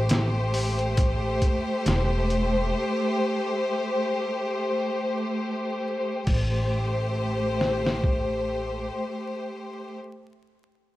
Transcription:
0, 0, Header, 1, 4, 480
1, 0, Start_track
1, 0, Key_signature, 0, "minor"
1, 0, Tempo, 882353
1, 1491, Time_signature, 4, 2, 24, 8
1, 5962, End_track
2, 0, Start_track
2, 0, Title_t, "String section"
2, 0, Program_c, 0, 48
2, 0, Note_on_c, 0, 57, 77
2, 0, Note_on_c, 0, 67, 72
2, 0, Note_on_c, 0, 72, 81
2, 3389, Note_off_c, 0, 57, 0
2, 3389, Note_off_c, 0, 72, 0
2, 3390, Note_off_c, 0, 67, 0
2, 3407, Note_on_c, 0, 67, 60
2, 3408, Note_on_c, 0, 57, 66
2, 3410, Note_on_c, 0, 72, 74
2, 5428, Note_off_c, 0, 67, 0
2, 5429, Note_off_c, 0, 57, 0
2, 5431, Note_off_c, 0, 72, 0
2, 5962, End_track
3, 0, Start_track
3, 0, Title_t, "Upright bass"
3, 0, Program_c, 1, 32
3, 0, Note_on_c, 1, 33, 99
3, 752, Note_off_c, 1, 33, 0
3, 1013, Note_on_c, 1, 28, 85
3, 1472, Note_off_c, 1, 28, 0
3, 3412, Note_on_c, 1, 33, 80
3, 4829, Note_off_c, 1, 33, 0
3, 5962, End_track
4, 0, Start_track
4, 0, Title_t, "Drums"
4, 50, Note_on_c, 9, 42, 88
4, 60, Note_on_c, 9, 38, 115
4, 105, Note_off_c, 9, 42, 0
4, 115, Note_off_c, 9, 38, 0
4, 292, Note_on_c, 9, 46, 72
4, 347, Note_off_c, 9, 46, 0
4, 429, Note_on_c, 9, 42, 39
4, 483, Note_off_c, 9, 42, 0
4, 529, Note_on_c, 9, 42, 88
4, 531, Note_on_c, 9, 36, 102
4, 584, Note_off_c, 9, 42, 0
4, 586, Note_off_c, 9, 36, 0
4, 771, Note_on_c, 9, 42, 55
4, 772, Note_on_c, 9, 36, 76
4, 826, Note_off_c, 9, 42, 0
4, 827, Note_off_c, 9, 36, 0
4, 1012, Note_on_c, 9, 42, 76
4, 1022, Note_on_c, 9, 38, 104
4, 1067, Note_off_c, 9, 42, 0
4, 1076, Note_off_c, 9, 38, 0
4, 1253, Note_on_c, 9, 42, 60
4, 1307, Note_off_c, 9, 42, 0
4, 3410, Note_on_c, 9, 49, 77
4, 3412, Note_on_c, 9, 36, 97
4, 3464, Note_off_c, 9, 49, 0
4, 3466, Note_off_c, 9, 36, 0
4, 4140, Note_on_c, 9, 38, 52
4, 4194, Note_off_c, 9, 38, 0
4, 4278, Note_on_c, 9, 38, 60
4, 4332, Note_off_c, 9, 38, 0
4, 4372, Note_on_c, 9, 36, 85
4, 4426, Note_off_c, 9, 36, 0
4, 5962, End_track
0, 0, End_of_file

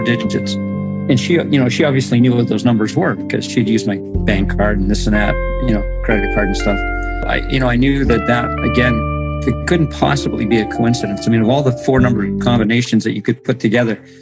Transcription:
0, 0, Header, 1, 4, 480
1, 0, Start_track
1, 0, Tempo, 978793
1, 113, Time_signature, 4, 2, 24, 8
1, 6200, End_track
2, 0, Start_track
2, 0, Title_t, "Pedal steel guitar"
2, 0, Program_c, 0, 26
2, 0, Note_on_c, 0, 72, 64
2, 1539, Note_off_c, 0, 72, 0
2, 2526, Note_on_c, 0, 72, 55
2, 2982, Note_off_c, 0, 72, 0
2, 2997, Note_on_c, 0, 79, 72
2, 3234, Note_off_c, 0, 79, 0
2, 3236, Note_on_c, 0, 77, 64
2, 3697, Note_off_c, 0, 77, 0
2, 3972, Note_on_c, 0, 76, 83
2, 4188, Note_off_c, 0, 76, 0
2, 4207, Note_on_c, 0, 74, 67
2, 5620, Note_off_c, 0, 74, 0
2, 6200, End_track
3, 0, Start_track
3, 0, Title_t, "Grand piano"
3, 0, Program_c, 1, 0
3, 0, Control_c, 1, 64, 127
3, 0, Note_on_c, 1, 38, 50
3, 0, Note_on_c, 1, 50, 40
3, 0, Note_on_c, 1, 53, 45
3, 0, Note_on_c, 1, 57, 42
3, 94, Note_off_c, 1, 50, 0
3, 97, Note_off_c, 1, 38, 0
3, 102, Note_off_c, 1, 53, 0
3, 107, Note_off_c, 1, 57, 0
3, 118, Note_on_c, 1, 43, 46
3, 120, Control_c, 1, 64, 0
3, 199, Control_c, 1, 64, 127
3, 357, Note_on_c, 1, 50, 37
3, 1077, Note_on_c, 1, 60, 38
3, 1296, Note_off_c, 1, 50, 0
3, 1553, Note_on_c, 1, 62, 41
3, 1795, Note_on_c, 1, 67, 38
3, 2018, Note_off_c, 1, 43, 0
3, 2018, Note_off_c, 1, 60, 0
3, 2021, Note_off_c, 1, 62, 0
3, 2028, Note_off_c, 1, 67, 0
3, 2034, Note_on_c, 1, 53, 46
3, 2041, Control_c, 1, 64, 0
3, 2128, Control_c, 1, 64, 127
3, 2991, Note_on_c, 1, 62, 35
3, 2994, Note_on_c, 1, 65, 34
3, 2996, Note_on_c, 1, 67, 34
3, 2996, Note_on_c, 1, 69, 42
3, 3934, Note_off_c, 1, 62, 0
3, 3935, Note_off_c, 1, 65, 0
3, 3936, Note_off_c, 1, 53, 0
3, 3936, Note_off_c, 1, 67, 0
3, 3936, Note_off_c, 1, 69, 0
3, 3950, Note_on_c, 1, 50, 52
3, 3963, Control_c, 1, 64, 0
3, 4052, Control_c, 1, 64, 127
3, 4911, Note_on_c, 1, 62, 36
3, 4911, Note_on_c, 1, 64, 33
3, 4914, Note_on_c, 1, 65, 34
3, 4916, Note_on_c, 1, 72, 42
3, 5152, Note_on_c, 1, 79, 54
3, 5265, Note_off_c, 1, 79, 0
3, 5272, Note_on_c, 1, 77, 56
3, 5384, Note_off_c, 1, 77, 0
3, 5394, Note_on_c, 1, 76, 55
3, 5617, Note_off_c, 1, 76, 0
3, 5639, Note_on_c, 1, 74, 54
3, 5851, Note_off_c, 1, 50, 0
3, 5852, Note_off_c, 1, 62, 0
3, 5852, Note_off_c, 1, 64, 0
3, 5854, Note_off_c, 1, 65, 0
3, 5855, Note_off_c, 1, 72, 0
3, 5860, Note_off_c, 1, 74, 0
3, 5880, Control_c, 1, 64, 0
3, 5881, Note_on_c, 1, 55, 56
3, 5966, Control_c, 1, 64, 127
3, 6200, Note_off_c, 1, 55, 0
3, 6200, End_track
4, 0, Start_track
4, 0, Title_t, "Upright bass"
4, 0, Program_c, 2, 32
4, 2031, Note_on_c, 2, 29, 60
4, 3934, Note_off_c, 2, 29, 0
4, 3952, Note_on_c, 2, 38, 61
4, 5852, Note_off_c, 2, 38, 0
4, 5872, Note_on_c, 2, 31, 65
4, 6200, Note_off_c, 2, 31, 0
4, 6200, End_track
0, 0, End_of_file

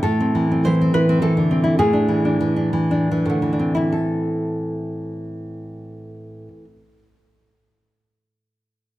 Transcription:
0, 0, Header, 1, 2, 480
1, 0, Start_track
1, 0, Key_signature, 0, "minor"
1, 0, Tempo, 606673
1, 28, Time_signature, 3, 2, 24, 8
1, 507, Tempo, 566572
1, 1467, Tempo, 614754
1, 1947, Tempo, 700117
1, 2427, Tempo, 834492
1, 2907, Tempo, 752823
1, 4827, Tempo, 792602
1, 6066, End_track
2, 0, Start_track
2, 0, Title_t, "Nylon-string guitar"
2, 0, Program_c, 0, 24
2, 21, Note_on_c, 0, 69, 69
2, 28, Note_on_c, 0, 45, 52
2, 162, Note_on_c, 0, 60, 48
2, 276, Note_on_c, 0, 52, 38
2, 398, Note_off_c, 0, 60, 0
2, 407, Note_on_c, 0, 60, 37
2, 485, Note_off_c, 0, 69, 0
2, 513, Note_on_c, 0, 72, 70
2, 518, Note_off_c, 0, 52, 0
2, 528, Note_on_c, 0, 52, 46
2, 644, Note_off_c, 0, 60, 0
2, 654, Note_on_c, 0, 60, 41
2, 739, Note_off_c, 0, 72, 0
2, 754, Note_off_c, 0, 52, 0
2, 760, Note_on_c, 0, 71, 75
2, 764, Note_on_c, 0, 52, 47
2, 878, Note_off_c, 0, 60, 0
2, 888, Note_on_c, 0, 60, 45
2, 978, Note_off_c, 0, 71, 0
2, 990, Note_off_c, 0, 52, 0
2, 996, Note_on_c, 0, 69, 74
2, 1000, Note_on_c, 0, 52, 51
2, 1122, Note_off_c, 0, 60, 0
2, 1125, Note_on_c, 0, 50, 41
2, 1242, Note_on_c, 0, 60, 48
2, 1351, Note_on_c, 0, 64, 49
2, 1433, Note_off_c, 0, 45, 0
2, 1456, Note_off_c, 0, 69, 0
2, 1471, Note_off_c, 0, 64, 0
2, 1476, Note_off_c, 0, 52, 0
2, 1478, Note_off_c, 0, 60, 0
2, 1478, Note_on_c, 0, 45, 61
2, 1479, Note_on_c, 0, 68, 66
2, 1480, Note_off_c, 0, 50, 0
2, 1591, Note_on_c, 0, 62, 46
2, 1710, Note_on_c, 0, 52, 39
2, 1829, Note_off_c, 0, 62, 0
2, 1839, Note_on_c, 0, 62, 43
2, 1950, Note_off_c, 0, 52, 0
2, 1959, Note_on_c, 0, 52, 49
2, 2059, Note_off_c, 0, 62, 0
2, 2067, Note_on_c, 0, 62, 41
2, 2172, Note_off_c, 0, 52, 0
2, 2181, Note_on_c, 0, 52, 46
2, 2296, Note_off_c, 0, 62, 0
2, 2304, Note_on_c, 0, 62, 51
2, 2435, Note_off_c, 0, 52, 0
2, 2442, Note_on_c, 0, 52, 46
2, 2516, Note_off_c, 0, 45, 0
2, 2523, Note_on_c, 0, 45, 47
2, 2546, Note_on_c, 0, 50, 36
2, 2612, Note_off_c, 0, 52, 0
2, 2618, Note_on_c, 0, 52, 34
2, 2672, Note_off_c, 0, 62, 0
2, 2679, Note_on_c, 0, 62, 39
2, 2717, Note_on_c, 0, 60, 33
2, 2803, Note_off_c, 0, 68, 0
2, 2806, Note_on_c, 0, 64, 42
2, 2814, Note_off_c, 0, 62, 0
2, 2816, Note_off_c, 0, 64, 0
2, 2816, Note_on_c, 0, 64, 36
2, 2908, Note_off_c, 0, 50, 0
2, 2908, Note_on_c, 0, 69, 40
2, 4536, Note_off_c, 0, 45, 0
2, 4642, Note_off_c, 0, 52, 0
2, 4752, Note_off_c, 0, 60, 0
2, 4860, Note_off_c, 0, 64, 0
2, 4956, Note_off_c, 0, 69, 0
2, 6066, End_track
0, 0, End_of_file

